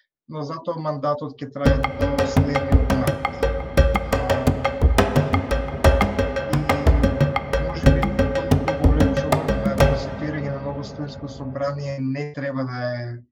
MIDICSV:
0, 0, Header, 1, 4, 480
1, 0, Start_track
1, 0, Tempo, 352734
1, 2266, Time_signature, 12, 3, 24, 8
1, 5618, Tempo, 342270
1, 9458, Tempo, 327332
1, 13298, Tempo, 310238
1, 17093, End_track
2, 0, Start_track
2, 0, Title_t, "Bombo"
2, 2257, Note_on_c, 9, 43, 84
2, 2394, Note_off_c, 9, 43, 0
2, 2508, Note_on_c, 9, 37, 69
2, 2644, Note_off_c, 9, 37, 0
2, 3233, Note_on_c, 9, 37, 29
2, 3369, Note_off_c, 9, 37, 0
2, 3481, Note_on_c, 9, 37, 68
2, 3617, Note_off_c, 9, 37, 0
2, 3716, Note_on_c, 9, 43, 98
2, 3852, Note_off_c, 9, 43, 0
2, 4421, Note_on_c, 9, 37, 69
2, 4557, Note_off_c, 9, 37, 0
2, 4902, Note_on_c, 9, 37, 27
2, 5038, Note_off_c, 9, 37, 0
2, 5147, Note_on_c, 9, 43, 97
2, 5283, Note_off_c, 9, 43, 0
2, 5383, Note_on_c, 9, 37, 73
2, 5519, Note_off_c, 9, 37, 0
2, 6108, Note_on_c, 9, 37, 30
2, 6248, Note_off_c, 9, 37, 0
2, 6353, Note_on_c, 9, 37, 72
2, 6494, Note_off_c, 9, 37, 0
2, 6598, Note_on_c, 9, 43, 113
2, 6738, Note_off_c, 9, 43, 0
2, 7318, Note_on_c, 9, 37, 70
2, 7458, Note_off_c, 9, 37, 0
2, 7799, Note_on_c, 9, 37, 31
2, 7939, Note_off_c, 9, 37, 0
2, 8032, Note_on_c, 9, 43, 110
2, 8172, Note_off_c, 9, 43, 0
2, 8255, Note_on_c, 9, 37, 76
2, 8395, Note_off_c, 9, 37, 0
2, 8986, Note_on_c, 9, 37, 31
2, 9126, Note_off_c, 9, 37, 0
2, 9216, Note_on_c, 9, 37, 75
2, 9356, Note_off_c, 9, 37, 0
2, 9452, Note_on_c, 9, 43, 103
2, 9599, Note_off_c, 9, 43, 0
2, 10184, Note_on_c, 9, 37, 66
2, 10330, Note_off_c, 9, 37, 0
2, 10675, Note_on_c, 9, 37, 24
2, 10822, Note_off_c, 9, 37, 0
2, 10917, Note_on_c, 9, 43, 78
2, 11064, Note_off_c, 9, 43, 0
2, 11165, Note_on_c, 9, 37, 72
2, 11311, Note_off_c, 9, 37, 0
2, 11640, Note_on_c, 9, 37, 25
2, 11787, Note_off_c, 9, 37, 0
2, 12117, Note_on_c, 9, 37, 60
2, 12263, Note_off_c, 9, 37, 0
2, 12359, Note_on_c, 9, 43, 87
2, 12505, Note_off_c, 9, 43, 0
2, 13068, Note_on_c, 9, 37, 59
2, 13214, Note_off_c, 9, 37, 0
2, 13782, Note_on_c, 9, 43, 73
2, 13937, Note_off_c, 9, 43, 0
2, 17093, End_track
3, 0, Start_track
3, 0, Title_t, "Djembe"
3, 2252, Note_on_c, 9, 63, 82
3, 2259, Note_on_c, 9, 64, 68
3, 2388, Note_off_c, 9, 63, 0
3, 2395, Note_off_c, 9, 64, 0
3, 2492, Note_on_c, 9, 62, 44
3, 2628, Note_off_c, 9, 62, 0
3, 2732, Note_on_c, 9, 63, 66
3, 2735, Note_off_c, 9, 63, 0
3, 2735, Note_on_c, 9, 63, 58
3, 2871, Note_off_c, 9, 63, 0
3, 2973, Note_on_c, 9, 62, 80
3, 3110, Note_off_c, 9, 62, 0
3, 3219, Note_on_c, 9, 63, 107
3, 3221, Note_on_c, 9, 62, 66
3, 3355, Note_off_c, 9, 63, 0
3, 3357, Note_off_c, 9, 62, 0
3, 3703, Note_on_c, 9, 63, 67
3, 3703, Note_on_c, 9, 64, 67
3, 3705, Note_off_c, 9, 63, 0
3, 3705, Note_on_c, 9, 63, 78
3, 3839, Note_off_c, 9, 64, 0
3, 3841, Note_off_c, 9, 63, 0
3, 3944, Note_on_c, 9, 62, 51
3, 3946, Note_off_c, 9, 62, 0
3, 3946, Note_on_c, 9, 62, 70
3, 4082, Note_off_c, 9, 62, 0
3, 4663, Note_on_c, 9, 62, 66
3, 4663, Note_on_c, 9, 63, 69
3, 4799, Note_off_c, 9, 62, 0
3, 4799, Note_off_c, 9, 63, 0
3, 5136, Note_on_c, 9, 64, 76
3, 5272, Note_off_c, 9, 64, 0
3, 5375, Note_on_c, 9, 62, 56
3, 5511, Note_off_c, 9, 62, 0
3, 5612, Note_on_c, 9, 63, 64
3, 5614, Note_on_c, 9, 62, 79
3, 5752, Note_off_c, 9, 63, 0
3, 5754, Note_off_c, 9, 62, 0
3, 5854, Note_on_c, 9, 62, 77
3, 5994, Note_off_c, 9, 62, 0
3, 6094, Note_on_c, 9, 62, 69
3, 6096, Note_on_c, 9, 63, 72
3, 6234, Note_off_c, 9, 62, 0
3, 6236, Note_off_c, 9, 63, 0
3, 6582, Note_on_c, 9, 63, 76
3, 6582, Note_on_c, 9, 64, 68
3, 6722, Note_off_c, 9, 63, 0
3, 6722, Note_off_c, 9, 64, 0
3, 6817, Note_on_c, 9, 62, 108
3, 6829, Note_off_c, 9, 62, 0
3, 6829, Note_on_c, 9, 62, 60
3, 6969, Note_off_c, 9, 62, 0
3, 7060, Note_on_c, 9, 62, 77
3, 7200, Note_off_c, 9, 62, 0
3, 7304, Note_on_c, 9, 63, 80
3, 7444, Note_off_c, 9, 63, 0
3, 7554, Note_on_c, 9, 62, 72
3, 7554, Note_on_c, 9, 63, 70
3, 7695, Note_off_c, 9, 62, 0
3, 7695, Note_off_c, 9, 63, 0
3, 8022, Note_on_c, 9, 62, 90
3, 8035, Note_on_c, 9, 64, 81
3, 8163, Note_off_c, 9, 62, 0
3, 8175, Note_off_c, 9, 64, 0
3, 8266, Note_on_c, 9, 62, 71
3, 8272, Note_off_c, 9, 62, 0
3, 8272, Note_on_c, 9, 62, 61
3, 8412, Note_off_c, 9, 62, 0
3, 8503, Note_on_c, 9, 63, 67
3, 8509, Note_off_c, 9, 63, 0
3, 8509, Note_on_c, 9, 63, 68
3, 8649, Note_off_c, 9, 63, 0
3, 8990, Note_on_c, 9, 62, 82
3, 9130, Note_off_c, 9, 62, 0
3, 9218, Note_on_c, 9, 62, 86
3, 9358, Note_off_c, 9, 62, 0
3, 9458, Note_on_c, 9, 62, 69
3, 9461, Note_on_c, 9, 63, 80
3, 9461, Note_on_c, 9, 64, 72
3, 9604, Note_off_c, 9, 62, 0
3, 9608, Note_off_c, 9, 63, 0
3, 9608, Note_off_c, 9, 64, 0
3, 9704, Note_on_c, 9, 62, 53
3, 9704, Note_on_c, 9, 63, 75
3, 9850, Note_off_c, 9, 63, 0
3, 9851, Note_off_c, 9, 62, 0
3, 10435, Note_on_c, 9, 62, 70
3, 10435, Note_on_c, 9, 63, 68
3, 10582, Note_off_c, 9, 62, 0
3, 10582, Note_off_c, 9, 63, 0
3, 10914, Note_on_c, 9, 64, 84
3, 10915, Note_on_c, 9, 63, 93
3, 11060, Note_off_c, 9, 64, 0
3, 11061, Note_off_c, 9, 63, 0
3, 11155, Note_on_c, 9, 62, 53
3, 11302, Note_off_c, 9, 62, 0
3, 11399, Note_on_c, 9, 63, 86
3, 11545, Note_off_c, 9, 63, 0
3, 11871, Note_on_c, 9, 63, 95
3, 11877, Note_on_c, 9, 62, 73
3, 12017, Note_off_c, 9, 63, 0
3, 12024, Note_off_c, 9, 62, 0
3, 12350, Note_on_c, 9, 63, 91
3, 12357, Note_off_c, 9, 63, 0
3, 12357, Note_on_c, 9, 63, 75
3, 12357, Note_on_c, 9, 64, 69
3, 12503, Note_off_c, 9, 63, 0
3, 12503, Note_off_c, 9, 64, 0
3, 12591, Note_on_c, 9, 63, 99
3, 12592, Note_on_c, 9, 62, 51
3, 12737, Note_off_c, 9, 63, 0
3, 12738, Note_off_c, 9, 62, 0
3, 12827, Note_on_c, 9, 62, 19
3, 12974, Note_off_c, 9, 62, 0
3, 13060, Note_on_c, 9, 62, 91
3, 13206, Note_off_c, 9, 62, 0
3, 13297, Note_on_c, 9, 62, 56
3, 13297, Note_on_c, 9, 63, 61
3, 13451, Note_off_c, 9, 62, 0
3, 13451, Note_off_c, 9, 63, 0
3, 13786, Note_on_c, 9, 64, 75
3, 13787, Note_on_c, 9, 62, 94
3, 13941, Note_off_c, 9, 64, 0
3, 13942, Note_off_c, 9, 62, 0
3, 17093, End_track
4, 0, Start_track
4, 0, Title_t, "Drums"
4, 2263, Note_on_c, 9, 64, 62
4, 2266, Note_on_c, 9, 56, 55
4, 2399, Note_off_c, 9, 64, 0
4, 2402, Note_off_c, 9, 56, 0
4, 2748, Note_on_c, 9, 56, 44
4, 2884, Note_off_c, 9, 56, 0
4, 2991, Note_on_c, 9, 56, 48
4, 3127, Note_off_c, 9, 56, 0
4, 3226, Note_on_c, 9, 64, 55
4, 3362, Note_off_c, 9, 64, 0
4, 3469, Note_on_c, 9, 56, 47
4, 3605, Note_off_c, 9, 56, 0
4, 3944, Note_on_c, 9, 63, 51
4, 3949, Note_on_c, 9, 56, 43
4, 4080, Note_off_c, 9, 63, 0
4, 4085, Note_off_c, 9, 56, 0
4, 4183, Note_on_c, 9, 64, 65
4, 4187, Note_on_c, 9, 56, 45
4, 4319, Note_off_c, 9, 64, 0
4, 4323, Note_off_c, 9, 56, 0
4, 4667, Note_on_c, 9, 56, 49
4, 4803, Note_off_c, 9, 56, 0
4, 5135, Note_on_c, 9, 64, 68
4, 5139, Note_on_c, 9, 56, 63
4, 5271, Note_off_c, 9, 64, 0
4, 5275, Note_off_c, 9, 56, 0
4, 5370, Note_on_c, 9, 63, 53
4, 5506, Note_off_c, 9, 63, 0
4, 5616, Note_on_c, 9, 56, 44
4, 5756, Note_off_c, 9, 56, 0
4, 5853, Note_on_c, 9, 56, 51
4, 5993, Note_off_c, 9, 56, 0
4, 6100, Note_on_c, 9, 64, 60
4, 6240, Note_off_c, 9, 64, 0
4, 6343, Note_on_c, 9, 56, 49
4, 6483, Note_off_c, 9, 56, 0
4, 6826, Note_on_c, 9, 63, 53
4, 6828, Note_on_c, 9, 56, 40
4, 6966, Note_off_c, 9, 63, 0
4, 6969, Note_off_c, 9, 56, 0
4, 7069, Note_on_c, 9, 64, 72
4, 7071, Note_on_c, 9, 56, 46
4, 7209, Note_off_c, 9, 64, 0
4, 7211, Note_off_c, 9, 56, 0
4, 7561, Note_on_c, 9, 56, 51
4, 7701, Note_off_c, 9, 56, 0
4, 8030, Note_on_c, 9, 64, 60
4, 8031, Note_on_c, 9, 56, 69
4, 8170, Note_off_c, 9, 64, 0
4, 8171, Note_off_c, 9, 56, 0
4, 8265, Note_on_c, 9, 63, 51
4, 8405, Note_off_c, 9, 63, 0
4, 8504, Note_on_c, 9, 56, 50
4, 8644, Note_off_c, 9, 56, 0
4, 8751, Note_on_c, 9, 56, 50
4, 8891, Note_off_c, 9, 56, 0
4, 8988, Note_on_c, 9, 64, 58
4, 9128, Note_off_c, 9, 64, 0
4, 9221, Note_on_c, 9, 56, 47
4, 9361, Note_off_c, 9, 56, 0
4, 9705, Note_on_c, 9, 56, 44
4, 9708, Note_on_c, 9, 63, 61
4, 9852, Note_off_c, 9, 56, 0
4, 9855, Note_off_c, 9, 63, 0
4, 9954, Note_on_c, 9, 56, 47
4, 9956, Note_on_c, 9, 64, 67
4, 10101, Note_off_c, 9, 56, 0
4, 10102, Note_off_c, 9, 64, 0
4, 10436, Note_on_c, 9, 56, 52
4, 10583, Note_off_c, 9, 56, 0
4, 10916, Note_on_c, 9, 56, 64
4, 10923, Note_on_c, 9, 64, 75
4, 11063, Note_off_c, 9, 56, 0
4, 11070, Note_off_c, 9, 64, 0
4, 11173, Note_on_c, 9, 63, 62
4, 11319, Note_off_c, 9, 63, 0
4, 11396, Note_on_c, 9, 56, 48
4, 11542, Note_off_c, 9, 56, 0
4, 11638, Note_on_c, 9, 56, 49
4, 11785, Note_off_c, 9, 56, 0
4, 11877, Note_on_c, 9, 64, 69
4, 12024, Note_off_c, 9, 64, 0
4, 12116, Note_on_c, 9, 56, 49
4, 12262, Note_off_c, 9, 56, 0
4, 12597, Note_on_c, 9, 56, 48
4, 12598, Note_on_c, 9, 63, 58
4, 12743, Note_off_c, 9, 56, 0
4, 12745, Note_off_c, 9, 63, 0
4, 12832, Note_on_c, 9, 56, 44
4, 12832, Note_on_c, 9, 64, 41
4, 12979, Note_off_c, 9, 56, 0
4, 12979, Note_off_c, 9, 64, 0
4, 13067, Note_on_c, 9, 64, 47
4, 13213, Note_off_c, 9, 64, 0
4, 13301, Note_on_c, 9, 56, 48
4, 13309, Note_on_c, 9, 63, 56
4, 13456, Note_off_c, 9, 56, 0
4, 13463, Note_off_c, 9, 63, 0
4, 13559, Note_on_c, 9, 63, 62
4, 13714, Note_off_c, 9, 63, 0
4, 13798, Note_on_c, 9, 56, 79
4, 13801, Note_on_c, 9, 64, 71
4, 13953, Note_off_c, 9, 56, 0
4, 13955, Note_off_c, 9, 64, 0
4, 17093, End_track
0, 0, End_of_file